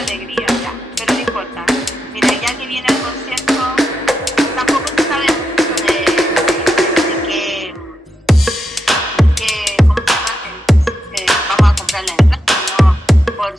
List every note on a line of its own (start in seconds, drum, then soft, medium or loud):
0.08 closed hi-hat soft
0.38 cross-stick medium
0.49 kick medium
0.49 snare medium
0.49 closed hi-hat medium
0.97 closed hi-hat medium
1.09 kick medium
1.09 snare medium
1.09 closed hi-hat medium
1.28 cross-stick medium
1.69 kick loud
1.69 snare medium
1.69 closed hi-hat medium
1.87 closed hi-hat medium
2.23 snare medium
2.29 kick medium
2.29 closed hi-hat medium
2.47 closed hi-hat soft
2.89 kick medium
2.89 snare medium
2.89 closed hi-hat medium
3.38 closed hi-hat medium
3.49 kick loud
3.49 snare medium
3.49 closed hi-hat medium
3.79 snare medium
4.09 kick loud
4.09 snare medium
4.09 closed hi-hat medium
4.27 closed hi-hat medium
4.38 snare medium
4.69 kick loud
4.69 snare medium
4.69 closed hi-hat medium
4.87 closed hi-hat soft
4.99 snare medium
5.29 kick loud
5.29 snare medium
5.29 closed hi-hat medium
5.59 snare medium
5.77 closed hi-hat medium
5.89 kick loud
5.89 snare medium
5.89 closed hi-hat medium
6.07 snare medium
6.07 closed hi-hat soft
6.19 snare medium
6.37 snare medium
6.49 kick loud
6.49 snare medium
6.49 closed hi-hat medium
6.67 snare medium
6.67 closed hi-hat medium
6.79 snare loud
6.97 snare medium
8.29 kick loud
8.29 closed hi-hat medium
8.29 crash loud
8.47 cross-stick medium
8.77 closed hi-hat soft
8.89 clap loud
8.89 closed hi-hat medium
9.19 kick loud
9.19 cross-stick medium
9.37 closed hi-hat medium
9.48 closed hi-hat medium
9.67 closed hi-hat medium
9.79 kick loud
9.97 cross-stick medium
10.09 clap loud
10.09 closed hi-hat medium
10.27 closed hi-hat soft
10.69 kick loud
10.69 closed hi-hat medium
10.87 cross-stick medium
11.17 closed hi-hat soft
11.29 clap loud
11.29 closed hi-hat medium
11.59 kick loud
11.77 closed hi-hat medium
11.89 closed hi-hat medium
12.08 closed hi-hat medium
12.19 kick medium
12.49 clap loud
12.49 closed hi-hat medium
12.68 closed hi-hat soft
12.79 kick loud
13.09 kick loud
13.09 closed hi-hat medium
13.28 cross-stick medium